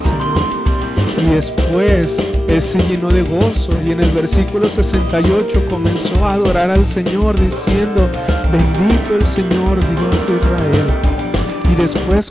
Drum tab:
RD |x--x--x--x--x--x--------|x--x--x--x--x--x--x--x--|x--x--x--x--x--x--x--x--|x--x--x--x--x--x--x--x--|
SD |------o-----o-----o-o-o-|------o-----------o-----|---o--o-----------o-----|------o-----------o-----|
BD |o-----------o-----------|o-----------o--------o--|o-----------o--------o--|o-----------o--------o--|

RD |x--x--x--x--x--x--------|x--x--x--x--x--x--x--x--|x--x--x--x--x--x--x--x--|x--x--x--x--x--x--x--x--|
SD |---o--o-----------o-o-o-|------o-----------o-----|------o-----------o-----|------o-----------o-----|
BD |o-----------o-----------|o-----------o--------o--|o-----------o--------o--|o-----------o--------o--|

RD |x--x--x--x--x--x--x--x--|x--x--x--x--x--x--x--x--|
SD |---o--o-----------o-----|------o-----------o-----|
BD |o-----------o--------o--|o-----------o--------o--|